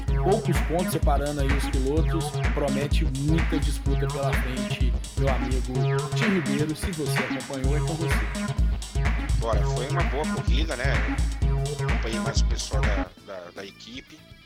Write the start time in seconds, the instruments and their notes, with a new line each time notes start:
0.08 acid bass C#3, kick, closed hi-hat
0.32 acid bass D#3, open hi-hat
0.45 acid bass C#3, closed hi-hat
0.55 acid bass C#4, kick, clap, closed hi-hat
0.79 acid bass G#3, open hi-hat
0.92 acid bass C#3, closed hi-hat
1.03 kick, closed hi-hat
1.16 acid bass C#2
1.26 open hi-hat
1.39 acid bass C#3, kick, closed hi-hat
1.50 acid bass E4, kick, clap, closed hi-hat
1.63 acid bass C#4
1.73 kick, open hi-hat
1.87 closed hi-hat
1.97 acid bass C#3, kick, closed hi-hat
2.21 acid bass D#3, open hi-hat
2.34 acid bass C#3, closed hi-hat
2.44 acid bass C#4, kick, clap, closed hi-hat
2.68 acid bass G#3, open hi-hat
2.81 acid bass C#3, closed hi-hat
2.91 kick, closed hi-hat
3.05 acid bass C#2
3.15 open hi-hat
3.28 acid bass C#3, kick, closed hi-hat
3.39 acid bass E4, kick, clap, closed hi-hat
3.52 acid bass C#4
3.62 kick, open hi-hat
3.76 closed hi-hat
3.86 acid bass C#3, kick, closed hi-hat
4.10 acid bass D#3, open hi-hat
4.23 acid bass C#3, closed hi-hat
4.33 acid bass C#4, kick, clap, closed hi-hat
4.57 acid bass G#3, open hi-hat
4.70 acid bass C#3, closed hi-hat
4.80 kick, closed hi-hat
4.94 acid bass C#2
5.04 open hi-hat
5.17 acid bass C#3, kick, closed hi-hat
5.28 acid bass E4, kick, clap, closed hi-hat
5.41 acid bass C#4
5.51 kick, open hi-hat
5.65 closed hi-hat
5.75 acid bass C#3, closed hi-hat
5.99 acid bass D#3, open hi-hat
6.12 acid bass C#3, closed hi-hat
6.22 acid bass C#4, clap, closed hi-hat
6.46 acid bass G#3, open hi-hat
6.59 acid bass C#3, closed hi-hat
6.69 closed hi-hat
6.83 acid bass C#2, clap
6.93 open hi-hat
7.06 acid bass C#3, closed hi-hat
7.17 acid bass E4, clap, closed hi-hat
7.30 acid bass C#4
7.40 open hi-hat
7.53 closed hi-hat
7.64 acid bass C#3, kick, closed hi-hat, crash
7.87 acid bass D#3, open hi-hat
8.01 acid bass C#3, closed hi-hat
8.11 acid bass C#4, kick, clap, closed hi-hat
8.35 acid bass G#3, open hi-hat
8.48 acid bass C#3, closed hi-hat
8.58 kick, closed hi-hat
8.72 acid bass C#2
8.82 open hi-hat
8.95 acid bass C#3, kick, closed hi-hat
9.06 acid bass E4, kick, clap, closed hi-hat
9.19 acid bass C#4
9.29 kick, open hi-hat
9.42 closed hi-hat
9.53 acid bass C#3, kick, closed hi-hat
9.76 acid bass D#3, open hi-hat
9.90 acid bass C#3, closed hi-hat
10.00 acid bass C#4, kick, clap, closed hi-hat
10.24 acid bass G#3, open hi-hat
10.37 acid bass C#3, closed hi-hat
10.47 kick, closed hi-hat
10.61 acid bass C#2
10.71 open hi-hat
10.84 acid bass C#3, kick, closed hi-hat
10.95 acid bass E4, kick, clap, closed hi-hat
11.08 acid bass C#4
11.18 kick, open hi-hat
11.32 closed hi-hat
11.42 acid bass C#3, kick, closed hi-hat
11.65 acid bass D#3, open hi-hat
11.79 acid bass C#3, closed hi-hat
11.89 acid bass C#4, kick, clap, closed hi-hat
12.13 acid bass G#3, open hi-hat
12.26 acid bass C#3, closed hi-hat
12.36 kick, closed hi-hat
12.50 acid bass C#2
12.60 open hi-hat
12.73 acid bass C#3, kick, closed hi-hat
12.84 acid bass E4, kick, clap, closed hi-hat
12.97 acid bass C#4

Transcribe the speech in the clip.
poucos pontos separando aí os pilotos. Promete muita disputa pela frente, meu amigo Ti Ribeiro. Se você acompanhou, é com você. Bora, foi uma boa corrida, né? Eu acompanhei mais o pessoal da, da, da equipe.